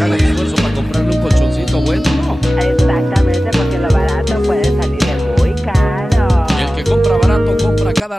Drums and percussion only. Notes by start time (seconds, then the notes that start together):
0.19 kick, closed hi-hat
0.37 closed hi-hat
0.56 snare, closed hi-hat
0.75 closed hi-hat
0.94 closed hi-hat
1.12 closed hi-hat
1.31 kick, closed hi-hat
1.68 closed hi-hat
1.86 closed hi-hat
2.04 snare, closed hi-hat
2.23 closed hi-hat
2.43 snare, closed hi-hat
2.61 closed hi-hat
2.79 kick, closed hi-hat
3.16 kick, closed hi-hat
3.34 closed hi-hat
3.53 snare, closed hi-hat
3.71 closed hi-hat
3.90 kick, closed hi-hat
4.09 closed hi-hat
4.27 closed hi-hat
4.44 closed hi-hat
4.64 closed hi-hat
4.82 closed hi-hat
5.00 snare, closed hi-hat
5.19 closed hi-hat
5.38 kick, closed hi-hat
5.57 closed hi-hat
5.75 kick, closed hi-hat
6.12 kick, closed hi-hat
6.30 kick, closed hi-hat
6.48 snare, closed hi-hat
6.67 closed hi-hat
6.86 closed hi-hat
7.04 closed hi-hat
7.23 kick, closed hi-hat
7.59 closed hi-hat
7.78 closed hi-hat
7.96 closed hi-hat